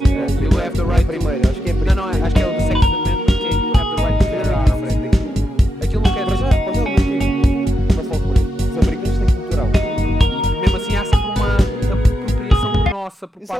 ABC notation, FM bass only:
X:1
M:4/4
L:1/16
Q:1/4=130
K:F#
V:1 name="FM bass" clef=bass
F,,, z F,,, F,,, F,,, z F,,, F,,, F,,, z F,,, z F,,, z F,,,2- | F,,, z F,,, F,,, F,,, z F,,, F,,, F,,, z F,,, z F,,, z F,,, z | G,,, z G,,, G,,, G,,, z G,,, G,,, G,,, z G,,, z G,,, z G,,, z | F,,, z F,,, F,,, F,,, z F,,, F,,, F,,, z F,,, z F,,, z F,,, z |
F,,, z F,,, F,,, F,,, z F,,, F,,, F,,, z F,,, z F,,, z F,,,2- | F,,, z F,,, F,,, F,,, z F,,, F,,, F,,, z F,,, z F,,, z F,,, z | G,,, z G,,, G,,, G,,, z G,,, G,,, G,,, z G,,, z G,,, z G,,, z |]